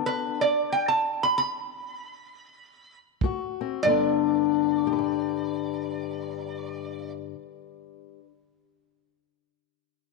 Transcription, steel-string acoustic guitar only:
Already playing: B3 D4
3.23 G#2 F#4
3.61 C4
3.84 G2 D3
3.88 B3 D4
4.87 G4
4.93 B4
4.99 D5

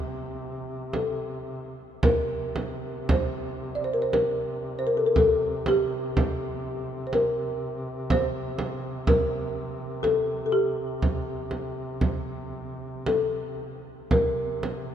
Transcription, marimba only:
Already playing: C5
0.95 A4
2.05 A#4
3.11 C5
3.75 D5
3.84 C5
3.94 A#4
4.02 C5
4.14 A#4
4.79 C5
4.87 A#4
4.97 A4
5.06 A#4
5.18 A4
5.68 G4
7.07 C5
7.14 A#4
8.12 C5
9.08 A#4
10.03 A4
10.46 A4
10.52 G4
13.07 A4
14.12 A#4

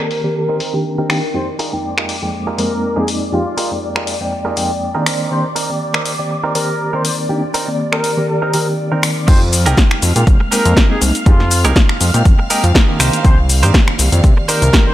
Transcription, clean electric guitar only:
0.00 C4 D#4 A#4
0.35 muted clean electric guitar stroke
0.49 C4 D#4 A#4
0.98 C4 D#4 A#4
1.23 muted clean electric guitar stroke
1.59 D#4 F4 G4 G#4 A#4
1.84 muted clean electric guitar stroke
1.97 D#4 F4 G4 G#4 A#4
2.33 muted clean electric guitar stroke
2.47 D#4 F4 G4 G#4 A#4
2.96 D#4 F4 G4 G#4 A#4
3.22 muted clean electric guitar stroke
3.57 D#4 F4 G4 G#4 A#4
3.82 muted clean electric guitar stroke
3.95 D#4 F4 G4 G#4 A#4
4.32 muted clean electric guitar stroke
4.45 D#4 F4 G4 G#4 A#4
4.95 D#4 F4 G4 G#4 A#4
5.06 C4 D#4 A#4
5.56 C4 D#4 A#4
5.80 muted clean electric guitar stroke
5.94 C4 D#4 A#4
6.30 muted clean electric guitar stroke
6.44 C4 D#4 A#4
6.93 C4 D#4 A#4
7.18 muted clean electric guitar stroke
7.54 C4 D#4 A#4
7.79 muted clean electric guitar stroke
7.92 C4 D#4 A#4
8.28 muted clean electric guitar stroke
8.42 C4 D#4 A#4
8.92 C4 D#4 A#4
9.17 muted clean electric guitar stroke
9.28 muted clean electric guitar stroke
9.41 muted clean electric guitar stroke
9.52 muted clean electric guitar stroke
9.66 D#4 G4 G#4 A#4
9.91 muted clean electric guitar stroke
10.27 muted clean electric guitar stroke
10.40 muted clean electric guitar stroke
10.51 D#4 G4 G#4 A#4
10.76 D#4 G4 G#4 A#4
11.26 muted clean electric guitar stroke
11.40 muted clean electric guitar stroke
11.51 muted clean electric guitar stroke
11.65 D#4 G4 G#4 A#4
11.89 muted clean electric guitar stroke
12.25 muted clean electric guitar stroke
12.39 muted clean electric guitar stroke
12.50 D#4 G4 G#4 A#4
12.75 D#4 G4 G#4 A#4
13.00 D#4 G4 A#4 C5
13.38 muted clean electric guitar stroke
13.49 muted clean electric guitar stroke
13.63 D#4 G4 A#4 C5
13.87 muted clean electric guitar stroke
14.24 muted clean electric guitar stroke
14.37 muted clean electric guitar stroke
14.48 D#4 G4 A#4 C5
14.73 D#4 G4 A#4 C5

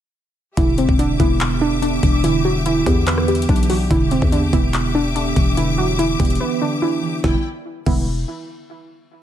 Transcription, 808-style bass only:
0.57 E1
0.89 E1
1.20 E1
2.03 E1
2.86 E2
3.49 B1
3.91 E1
4.22 E2
4.53 E1
5.36 E1
6.20 E1
7.24 E1
7.86 E1

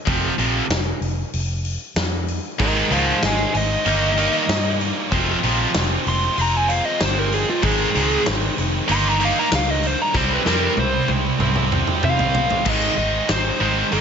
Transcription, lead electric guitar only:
2.60 A#4 D#5
2.93 C5 F5
3.24 D#5 G#5
3.57 D#5
6.09 C6
6.42 A#5
6.57 G#5
6.68 F5
6.85 D#5
7.03 C5
7.19 A#4
7.34 G#4
7.50 F4
7.64 G#4
8.92 C6
9.09 A#5
9.25 F5
9.39 A#5
9.55 F5
9.70 D#5
9.87 C5
10.02 A#5
10.17 C5
10.34 B4
10.47 A#4
10.80 C5
12.05 F5
12.69 D#5
12.97 D#5
13.30 C5
13.61 C5
13.93 A#4

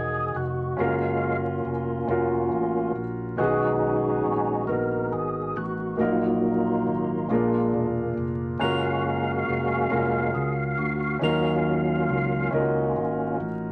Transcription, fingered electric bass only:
Already playing: E1
0.35 F1
0.79 F#1
1.65 F1
2.08 F1
2.51 A1
2.95 A#1
3.39 B1
4.26 A#1
4.69 A#1
5.13 G#1
5.56 A1
6.00 A#1
6.87 G#1
7.30 A#1
7.73 E1
8.17 F1
8.61 F#1
9.48 F1
9.92 F1
10.35 C#2
10.78 D2
11.22 D#2
12.09 C#2
12.52 C#2
12.96 G#1
13.40 A1

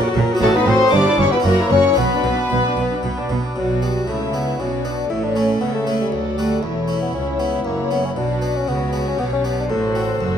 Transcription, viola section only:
0.04 F#4
0.16 A#4
0.30 F#4
0.42 F#4
0.54 D#4
0.67 F#4
0.80 D#4
0.94 G4
1.08 E4
1.20 G4
1.34 E4
1.47 F#4
1.60 E4
1.74 F#4
1.87 E4
2.00 B3
2.13 D4
2.25 B3
2.38 D4
2.52 B3
2.66 D4
2.79 B3
2.92 D4
3.05 B3
3.18 D4
3.31 B3
3.44 D4
3.57 F#4
4.08 E4
4.59 F#4
5.10 A4
6.12 A4
6.64 E4
8.18 F#4
8.68 F#4
9.19 G4
9.70 F#4
10.21 F#4

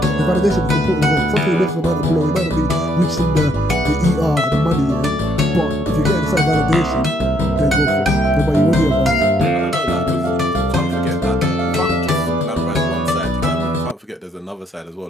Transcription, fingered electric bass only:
0.03 D2
0.50 A1
0.69 D2
1.17 D2
1.36 E2
1.84 E2
2.03 E2
2.51 B1
2.70 E2
3.17 B1
3.37 F#1
3.54 G#1
3.69 B1
3.86 C#2
4.04 D2
4.52 D2
4.71 D2
5.20 A1
5.38 D2
5.87 A1
6.05 D2
6.53 A1
6.72 C2
7.20 C2
7.39 C2
7.87 G2
8.06 C2
8.54 G2
8.73 C2
9.21 G2
9.40 F2
9.88 F2
10.07 F2
10.55 C2
10.73 F2
11.22 C2
11.42 F2
11.89 F2
12.08 E2
12.56 E2
12.76 E2
13.24 B1
13.43 E2

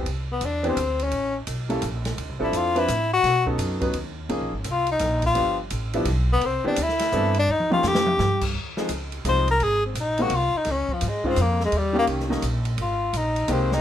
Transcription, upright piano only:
0.63 E3 B3 C4 D4 G4
1.69 G3 A#3 C#4 E4 A4
2.39 F3 C4 D4 E4 A4
2.75 F3 C4 D4 E4 B4
3.45 F#3 B3 C#4 D#4 A4
3.80 F#3 B3 C#4 D#4 B4
4.29 F3 A#3 C#4 D#4 G#4
5.34 F3 G3 B3 D4 G4
5.94 F3 G3 B3 D4 E4
6.64 E3 B3 C4 D4 G4
7.12 E3 B3 C4 D4 A4
7.70 D#3 G3 A#3 C#4 G4
8.77 F3 G#3 C4 D#4 G#4
9.25 F3 G#3 C4 D#4 F4
10.19 D#3 G#3 A#3 C4 F#4
11.24 D#3 G#3 C4 C#4 F4
11.93 D#3 G3 A#3 C#4 G4
12.29 D#3 G3 A#3 C#4 D#4
13.48 D#3 G#3 A#3 C4 G4

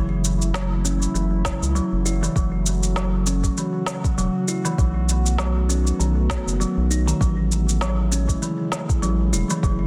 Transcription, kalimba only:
0.54 F#3
0.85 C#4
1.14 E3
1.75 F#3
2.06 E4
2.23 E3
2.36 F#3
2.97 F#3
3.27 C#4
3.58 E3
4.18 F#3
4.48 E4
4.65 E3
4.79 F#3
5.39 F#3
5.69 C#4
6.00 D#3
6.60 F#3
6.91 D#4
7.07 D#3
7.21 F#3
7.82 F#3
8.12 C#4
8.42 E3
9.02 F#3
9.33 E4
9.51 E3
9.64 F#3

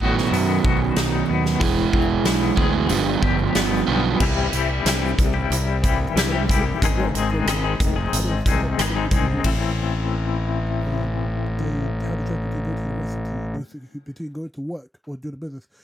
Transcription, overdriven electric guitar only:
0.00 B2 D#3 F#3 B3 F#4
1.60 E3 G#3 B3 E4
2.56 E3 G#3 B3 E4
2.88 G2 D3 F3 B3 F4
3.87 G2 D3 F3 B3 F4

